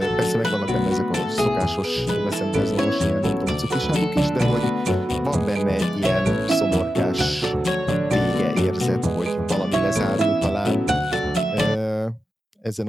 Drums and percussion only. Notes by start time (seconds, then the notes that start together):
0.21 high conga, short guiro, maracas
0.44 high conga, short guiro, maracas
0.68 high conga, long guiro, claves, maracas
0.91 high conga, maracas
1.14 high conga, short guiro, claves, maracas
1.38 high conga, short guiro, maracas
1.60 high conga, long guiro, maracas
1.84 high conga, claves, maracas
2.07 high conga, short guiro, maracas
2.30 short guiro, maracas
2.53 high conga, long guiro, claves, maracas
2.78 high conga
3.01 high conga, short guiro, maracas
3.23 short guiro, maracas
3.47 high conga, low conga, long guiro, claves, maracas
3.70 high conga, maracas
3.93 high conga, short guiro, maracas
4.17 high conga, short guiro, maracas
4.40 high conga, long guiro, claves, maracas
4.64 high conga
4.86 high conga, short guiro, claves, maracas
5.10 high conga, short guiro, maracas
5.33 high conga, long guiro, maracas
5.56 high conga, claves
5.79 high conga, short guiro, maracas
6.02 high conga, short guiro, maracas
6.26 long guiro, claves, maracas
6.50 high conga
6.72 high conga, short guiro, maracas
6.95 short guiro, maracas
7.18 high conga, low conga, long guiro, claves, maracas
7.42 high conga, low conga
7.64 high conga, short guiro, maracas
7.87 high conga, short guiro, maracas
8.11 high conga, long guiro, claves, maracas
8.34 high conga
8.56 high conga, short guiro, claves, maracas
8.80 high conga, short guiro, maracas
9.02 long guiro, maracas
9.26 high conga, claves
9.49 high conga, short guiro, maracas
9.72 high conga, short guiro, maracas
9.96 long guiro, claves, maracas
10.19 high conga, maracas
10.41 high conga, short guiro, maracas
10.65 short guiro, maracas
10.88 high conga, low conga, long guiro, claves, maracas
11.12 high conga, low conga
11.35 high conga, short guiro, maracas
11.57 high conga, short guiro, maracas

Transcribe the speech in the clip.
persze megvannak benne ezek a szokásos Wes Andersonos ilyen, nem tudom, cukiságok is, de hogy van benne egy ilyen szomorkás vége érzet, hogy valami lezárul talán ezen